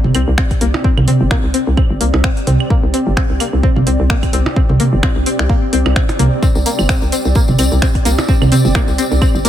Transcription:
Already playing: ambient pad C4 G4 D5
0.04 fm bass G1, mid tom
0.15 fm bass C2, synth pluck C4, open hi-hat, claves
0.28 fm bass C2
0.38 synth pluck C4, finger snap, kick
0.51 kick, open hi-hat
0.61 fm bass C2, synth pluck A#3, open hi-hat
0.74 percussion blips
0.84 synth pluck C4, kick
0.97 fm bass C2, mid tom, claves
1.08 synth pluck C4, open hi-hat, mid tom
1.21 fm bass G1
1.31 synth pluck A#3, finger snap, kick, percussion blips
1.44 fm bass C2
1.54 synth pluck C4, open hi-hat
1.67 fm bass C2
1.77 synth pluck C4, kick, claves
1.90 fm bass G1
2.01 fm bass C2, synth pluck A#3, open hi-hat
2.14 fm bass C2, percussion blips
2.24 synth pluck C4, finger snap, kick
2.37 open hi-hat
2.47 fm bass C2, synth pluck C4, open hi-hat, mid tom
2.60 claves
2.70 synth pluck A#3, kick
2.83 fm bass C2
2.94 synth pluck C4, open hi-hat
3.07 fm bass G1
3.17 synth pluck C4, finger snap, kick
3.30 fm bass C2
3.40 synth pluck A#3, open hi-hat, claves
3.53 fm bass C2
3.63 synth pluck C4, kick
3.76 fm bass G1, mid tom
3.87 fm bass C2, synth pluck C4, open hi-hat
4.00 fm bass C2
4.10 synth pluck A#3, finger snap, kick
4.23 kick, open hi-hat, claves
4.33 fm bass C2, synth pluck C4, open hi-hat
4.46 percussion blips
4.56 synth pluck C4, kick
4.69 fm bass C2, mid tom
4.80 synth pluck A#3, open hi-hat, mid tom
4.93 fm bass G1
5.03 synth pluck C4, finger snap, kick, percussion blips, claves
5.16 fm bass C2
5.26 synth pluck C4, open hi-hat
5.39 fm bass C2, finger snap
5.49 synth pluck A#3, kick
5.73 fm bass C2, synth pluck C4, open hi-hat
5.86 fm bass C2, percussion blips, claves
5.96 synth pluck C4, finger snap, kick
6.09 open hi-hat, percussion blips
6.19 fm bass C2, synth pluck A#3, open hi-hat, mid tom
6.43 synth pluck C4, kick, tambourine
6.55 fm bass C2, tambourine
6.66 synth pluck A#3, open hi-hat, tambourine
6.79 fm bass G1, tambourine, claves
6.89 synth pluck C4, finger snap, kick, tambourine
7.02 fm bass C2, tambourine
7.12 synth pluck C4, open hi-hat, tambourine
7.25 fm bass C2, tambourine
7.35 synth pluck A#3, kick, tambourine
7.48 fm bass G1, mid tom, tambourine
7.58 fm bass C2, synth pluck C4, open hi-hat, tambourine, claves
7.72 fm bass C2, tambourine
7.82 synth pluck C4, finger snap, kick, tambourine
7.95 kick, open hi-hat
8.05 fm bass C2, synth pluck A#3, open hi-hat, tambourine
8.19 tambourine, percussion blips
8.28 synth pluck C4, kick, tambourine
8.42 fm bass C2, mid tom, tambourine, claves
8.52 synth pluck C4, open hi-hat, mid tom, tambourine
8.65 fm bass G1, tambourine
8.75 synth pluck A#3, finger snap, kick, tambourine, percussion blips
8.88 fm bass C2, tambourine
8.98 synth pluck C4, open hi-hat, tambourine
9.11 fm bass C2, tambourine
9.22 synth pluck C4, kick, tambourine, claves
9.35 fm bass G1, tambourine
9.45 fm bass C2, synth pluck A#3, open hi-hat, tambourine

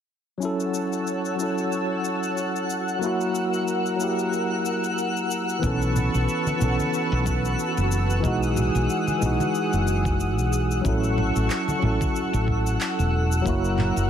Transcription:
0.38 tine electric piano F#3 C#4, synth texture F#4, analog synth pad C#5 F#5 A5 E6
0.42 tine electric piano E4 A4, synth texture F#5, cabasa
0.60 cabasa
0.74 cabasa
0.93 cabasa
1.07 cabasa
1.25 cabasa
1.36 tine electric piano F#3 C#4
1.40 tine electric piano E4 A4, cabasa
1.58 cabasa
1.72 cabasa
2.05 cabasa
2.23 cabasa
2.37 cabasa
2.56 cabasa
2.70 cabasa
2.88 cabasa
2.99 tine electric piano F#3 A#3, analog synth pad A#4 E6, cabasa
3.04 tine electric piano E4 F#4
3.21 cabasa
3.35 cabasa
3.54 cabasa
3.68 cabasa
3.86 cabasa
3.96 tine electric piano F#3 A#3, cabasa
4.01 tine electric piano E4 G4
4.19 cabasa
4.33 cabasa
4.66 cabasa
4.84 cabasa
4.98 cabasa
5.17 cabasa
5.31 cabasa
5.49 cabasa
5.59 fretless electric bass B1, tine electric piano E3 B3, analog synth pad B4 A5 C#6, kick
5.64 tine electric piano C#4 A4, cabasa
5.82 cabasa
5.96 low conga, cabasa
6.14 fretless electric bass B1, cabasa
6.29 cabasa
6.47 high conga, cabasa
6.57 fretless electric bass B1, tine electric piano E3 B3, low conga
6.61 tine electric piano C#4 A4, cabasa
6.80 high conga, cabasa
6.94 cabasa
7.12 fretless electric bass B1
7.26 kick, cabasa
7.45 cabasa
7.59 cabasa
7.77 fretless electric bass F#1, cabasa
7.92 cabasa
8.10 cabasa
8.20 fretless electric bass B1, tine electric piano E3 G#3, analog synth pad G#4 F#5, kick
8.24 tine electric piano D#4 F#4, analog synth pad D#6, cabasa
8.43 cabasa
8.56 low conga, cabasa
8.75 fretless electric bass B1, cabasa
8.90 cabasa
9.08 high conga, cabasa
9.18 fretless electric bass B1, tine electric piano E3 G#3, low conga, cabasa
9.23 tine electric piano D#4 F#4
9.40 high conga, cabasa
9.55 cabasa
9.73 fretless electric bass F#1, cabasa
9.88 cabasa
10.05 kick, cabasa
10.20 cabasa
10.38 fretless electric bass B1, cabasa
10.53 cabasa
10.71 cabasa
10.81 fretless electric bass A1, tine electric piano F#3 C#4, synth texture F#4 F#5, analog synth pad A4 F#5 C#6 E6, kick
10.85 tine electric piano E4 A4, cabasa
11.04 cabasa
11.18 low conga
11.36 fretless electric bass A1, cabasa
11.50 clap, cabasa
11.68 high conga, cabasa
11.79 fretless electric bass A1, tine electric piano F#3 C#4, low conga
11.84 tine electric piano E4 A4
12.01 kick, high conga, cabasa
12.16 cabasa
12.33 fretless electric bass A1, cabasa
12.48 kick
12.67 cabasa
12.81 clap, cabasa
12.99 fretless electric bass E1, cabasa
13.32 cabasa
13.42 fretless electric bass F#1, tine electric piano F#3 A#3, analog synth pad A#4, kick
13.46 tine electric piano E4 F#4, cabasa
13.65 cabasa
13.78 clap, low conga
13.96 fretless electric bass F#1, cabasa

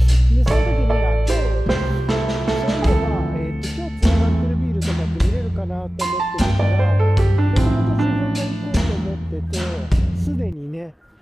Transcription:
Already playing: upright bass B1
0.08 closed hi-hat
0.46 upright bass A1, upright piano A4 C#5, kick, closed hi-hat
0.51 upright piano D5
0.89 upright piano A4 D5
1.27 upright piano G4 C5, closed hi-hat
1.66 upright bass C2, upright piano G4 C5, snare
2.08 upright piano E4 A4, snare
2.28 snare
2.47 upright piano E4 A4, snare
2.68 snare
2.82 upright bass D2, upright piano E3 F3 C4 G#4, kick, closed hi-hat
2.87 upright piano A4
3.63 closed hi-hat
4.02 upright bass E2, upright piano E3 A3 C4, snare, closed hi-hat
4.81 snare, closed hi-hat
5.20 upright bass F2, kick, closed hi-hat
5.99 upright piano C6, closed hi-hat
6.20 upright piano A5
6.38 upright bass G2, upright piano G5, snare, closed hi-hat
6.59 upright piano D5
6.79 upright piano C5
6.99 upright piano A4
7.17 upright piano G4, kick, closed hi-hat
7.38 upright piano D4
7.56 upright bass A2, upright piano E3 F3 C4, kick, closed hi-hat
7.99 upright piano D4
8.35 closed hi-hat
8.74 upright bass E2, snare, closed hi-hat
9.53 snare, closed hi-hat
9.91 upright bass F2, kick, closed hi-hat

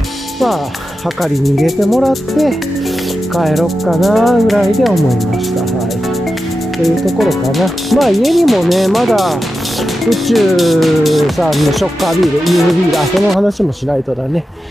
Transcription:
Already playing: ambient pad E4 B4 A5
0.04 analog synth pad F#3 C#4 A4, ambient pad C#4, crash, shaker
0.18 shaker
0.28 ambient pad A4, shaker
0.41 synth stab A3 C#4 F#4 A4, shaker
0.52 shaker
0.64 shaker
0.75 finger snap, shaker
0.83 ambient pad F#5
0.88 shaker
0.98 shaker
1.11 finger snap, shaker
1.22 shaker
1.35 shaker
1.45 shaker
1.58 synth pluck F#4, shaker
1.69 shaker
1.82 shaker
1.92 shaker
2.05 shaker
2.16 shaker
2.28 synth stab A3 C#4 F#4 A4, shaker
2.39 shaker
2.51 synth pluck E4, shaker
2.62 synth pluck C#4, finger snap, shaker
2.75 synth pluck C#4, shaker
2.85 synth pluck F#4, shaker
2.99 finger snap, shaker
3.09 shaker
3.22 shaker
3.33 shaker
3.46 shaker
3.56 shaker
3.69 shaker
3.79 analog synth pad B3, shaker
3.93 shaker
4.03 shaker
4.16 synth stab A3 C#4 F#4 A4, shaker
4.27 shaker
4.40 shaker
4.50 finger snap, shaker
4.63 shaker
4.74 shaker
4.86 finger snap, shaker
4.97 shaker
5.10 shaker
5.21 shaker
5.33 synth pluck F#4, shaker
5.44 shaker
5.57 shaker
5.67 shaker
5.80 shaker
5.91 shaker
6.03 synth stab A3 C#4 F#4 A4, shaker
6.14 shaker
6.27 synth pluck E4, shaker
6.37 finger snap, shaker
6.50 shaker
6.61 shaker
6.74 finger snap, shaker
6.84 shaker
6.97 synth pluck C#4, shaker
7.08 shaker
7.20 synth stab A3 C#4 F#4 B4, synth pluck C#4, shaker
7.31 shaker
7.44 shaker
7.54 wobble bass F#1, analog synth pad A3 C#4 F#4, snare, closed hi-hat, riser, shaker
7.67 closed hi-hat, shaker
7.78 open hi-hat, shaker
7.91 synth stab A3 C#4 F#4 A4, closed hi-hat, shaker
8.01 snare, closed hi-hat, shaker
8.14 closed hi-hat, shaker
8.25 open hi-hat, shaker
8.38 closed hi-hat, shaker
8.48 wobble bass F#2, snare, closed hi-hat, shaker
8.61 shaker
8.71 wobble bass F#1, open hi-hat, shaker
8.84 closed hi-hat, shaker
8.95 wobble bass F#1, snare, closed hi-hat, shaker
9.08 synth pluck F#4, shaker
9.18 open hi-hat, shaker
9.31 closed hi-hat, shaker
9.42 wobble bass F#1, snare, closed hi-hat, shaker
9.55 closed hi-hat, shaker
9.65 open hi-hat, shaker
9.78 synth stab A3 C#4 F#4 A4, closed hi-hat, shaker
9.89 wobble bass F#1, snare, closed hi-hat, shaker
10.01 synth pluck E4, closed hi-hat, shaker
10.12 wobble bass F#1, synth pluck C#4, open hi-hat, shaker
10.25 synth pluck C#4, closed hi-hat, shaker
10.35 synth pluck F#4, snare, closed hi-hat, shaker
10.49 shaker
10.59 open hi-hat, shaker
10.72 closed hi-hat, shaker
10.82 snare, closed hi-hat, shaker
10.96 shaker
11.06 open hi-hat, shaker
11.19 wobble bass F#1, closed hi-hat, shaker
11.29 wobble bass F#1, analog synth pad E4, kick, snare, closed hi-hat, shaker
11.42 closed hi-hat, shaker
11.53 snare, open hi-hat, shaker
11.66 synth stab A3 C#4 F#4 A4, closed hi-hat, shaker
11.76 kick, snare, closed hi-hat, shaker
11.89 closed hi-hat, shaker
12.00 snare, open hi-hat, shaker
12.12 closed hi-hat, shaker
12.23 wobble bass F#2, kick, snare, closed hi-hat, shaker
12.36 shaker
12.46 wobble bass F#1, snare, open hi-hat, shaker
12.59 synth stab A3 C#4 F#4 A4, closed hi-hat, shaker
12.70 wobble bass F#1, kick, snare, closed hi-hat, shaker
12.83 synth pluck F#4, shaker
12.93 snare, open hi-hat, shaker
13.06 closed hi-hat, shaker
13.17 wobble bass F#1, kick, snare, closed hi-hat, shaker
13.30 snare, closed hi-hat, shaker

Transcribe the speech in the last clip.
まあ、はかりに入れてもらって、帰ろっかな、ぐらいで思いました。はい。そういうところかな。まあ、家にもね、まだ、宇宙さんのショッカービール、ゆずビール、あ、その話もしないとだね、